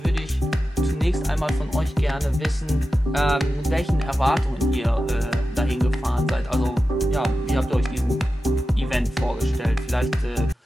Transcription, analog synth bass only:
0, 0, Header, 1, 2, 480
1, 0, Start_track
1, 0, Key_signature, -3, "minor"
1, 0, Tempo, 480000
1, 49, Time_signature, 4, 2, 24, 8
1, 10525, End_track
2, 0, Start_track
2, 0, Title_t, "Analog synth bass"
2, 0, Program_c, 0, 38
2, 288, Note_on_c, 0, 36, 98
2, 442, Note_off_c, 0, 36, 0
2, 768, Note_on_c, 0, 36, 84
2, 922, Note_off_c, 0, 36, 0
2, 1247, Note_on_c, 0, 31, 98
2, 1402, Note_off_c, 0, 31, 0
2, 1726, Note_on_c, 0, 36, 95
2, 1881, Note_off_c, 0, 36, 0
2, 2207, Note_on_c, 0, 36, 102
2, 2362, Note_off_c, 0, 36, 0
2, 2688, Note_on_c, 0, 36, 85
2, 2842, Note_off_c, 0, 36, 0
2, 3169, Note_on_c, 0, 31, 94
2, 3323, Note_off_c, 0, 31, 0
2, 3647, Note_on_c, 0, 36, 101
2, 3802, Note_off_c, 0, 36, 0
2, 4128, Note_on_c, 0, 36, 103
2, 4282, Note_off_c, 0, 36, 0
2, 4608, Note_on_c, 0, 36, 94
2, 4762, Note_off_c, 0, 36, 0
2, 5088, Note_on_c, 0, 31, 97
2, 5242, Note_off_c, 0, 31, 0
2, 5568, Note_on_c, 0, 36, 95
2, 5722, Note_off_c, 0, 36, 0
2, 6047, Note_on_c, 0, 36, 96
2, 6202, Note_off_c, 0, 36, 0
2, 6526, Note_on_c, 0, 36, 86
2, 6682, Note_off_c, 0, 36, 0
2, 7008, Note_on_c, 0, 31, 93
2, 7162, Note_off_c, 0, 31, 0
2, 7489, Note_on_c, 0, 36, 91
2, 7643, Note_off_c, 0, 36, 0
2, 7969, Note_on_c, 0, 36, 99
2, 8123, Note_off_c, 0, 36, 0
2, 8448, Note_on_c, 0, 36, 86
2, 8602, Note_off_c, 0, 36, 0
2, 8929, Note_on_c, 0, 31, 94
2, 9083, Note_off_c, 0, 31, 0
2, 9408, Note_on_c, 0, 36, 94
2, 9562, Note_off_c, 0, 36, 0
2, 9889, Note_on_c, 0, 36, 98
2, 10043, Note_off_c, 0, 36, 0
2, 10368, Note_on_c, 0, 36, 85
2, 10522, Note_off_c, 0, 36, 0
2, 10525, End_track
0, 0, End_of_file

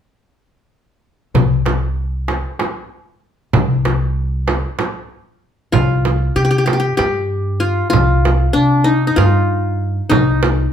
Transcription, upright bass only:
0, 0, Header, 1, 2, 480
1, 0, Start_track
1, 0, Tempo, 626959
1, 1024, Time_signature, 7, 3, 24, 8
1, 8214, End_track
2, 0, Start_track
2, 0, Title_t, "Upright bass"
2, 0, Program_c, 0, 32
2, 1029, Note_on_c, 0, 36, 66
2, 1861, Note_off_c, 0, 36, 0
2, 2706, Note_on_c, 0, 36, 80
2, 3540, Note_off_c, 0, 36, 0
2, 4389, Note_on_c, 0, 36, 84
2, 4804, Note_off_c, 0, 36, 0
2, 4867, Note_on_c, 0, 48, 79
2, 5283, Note_off_c, 0, 48, 0
2, 5350, Note_on_c, 0, 43, 68
2, 5972, Note_off_c, 0, 43, 0
2, 6066, Note_on_c, 0, 36, 89
2, 6481, Note_off_c, 0, 36, 0
2, 6547, Note_on_c, 0, 48, 78
2, 6962, Note_off_c, 0, 48, 0
2, 7021, Note_on_c, 0, 43, 76
2, 7646, Note_off_c, 0, 43, 0
2, 7738, Note_on_c, 0, 36, 84
2, 8156, Note_off_c, 0, 36, 0
2, 8214, End_track
0, 0, End_of_file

